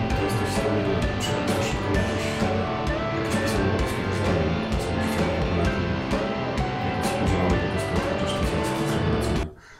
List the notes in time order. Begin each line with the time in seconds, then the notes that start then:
Already playing: C4
0.10 G1 G2 D3 G3 B3 D4 G4 B4 G5, kick, ride bell
0.33 G1 G3 B3 D4 G4
0.46 snare
0.56 G1 G3 B3 D4 G4 E5, kick, snare, clap, ride bell
0.79 B1 G3 B3 D4 G4
1.02 G1 D5, kick, ride bell
1.24 E2 G2 D3 G3
1.47 C2 G2 D3 G3 B3 D4 G4, snare, clap, ride bell
1.71 G1 G3 B3 D4 G4, kick
1.94 D1 D2 A2 D3 A3 E4 D5, kick, crash
2.17 D1 D3 A3 E4
2.40 D1 A2 D3 A3 E4 F#5, kick, snare, clap, ride bell
2.64 E1 D3 A3 E4
2.87 D1 E5, kick, ride bell
3.09 C2 D2 A2 D3
3.31 G1 D2 A2 D3 A3 E4, snare, clap, ride bell
3.35 D5
3.55 E1 D3 A3 E4 C5, kick
3.78 F1 F2 C3 F3 A3 C4 F4 C5, kick, ride bell
4.01 F1 F3 A3 C4 F4
4.25 F1 F3 A3 C4 F4, kick, snare, clap, ride bell
4.48 A1 F3 A3 C4 F4
4.72 F1, kick, ride bell
4.94 D2 F2 C3 F3
5.17 A1 F2 C3 F3 A3 C4 F4, snare, clap, ride bell
5.40 F1 F3 A3 C4 F4, kick
5.62 C2 C3 G3 C4 E4 G4 C5, kick, ride bell
5.67 C5
5.86 C2 C4 E4 G4 C5
6.00 snare
6.09 C2 C4 E4 G4 C5 E5, kick, snare, clap, ride bell
6.33 E1 C4 E4 G4 C5
6.58 C2 F#5, kick, ride bell
6.80 A1 C3 G3 C4
7.02 E1 C3 G3 C4 E4 G4 C5, snare, clap, ride bell
7.27 F#1 C4 E4 G4 C5 G5, kick
7.49 G1 G2 D3 G3 B3 D4 G4 B4, kick, ride bell
7.54 D5
7.73 G1 G3 B3 D4 G4 E5
7.95 G1 G3 B3 D4 G4, kick, snare, clap, ride bell
7.99 D5
8.18 C2 G3 B3 D4 G4
8.41 D1 D2 A2 D3 F#3 A3 D4 F#4 A4, kick, snare
8.56 snare
8.66 C2
8.77 high tom
8.88 G1 D2 A2 D3 A3 F#4, clap, mid tom
9.12 D1 D3 A3 F#4, floor tom
9.24 floor tom
9.35 D1 D2 A2 D3 A3 F#4, kick, crash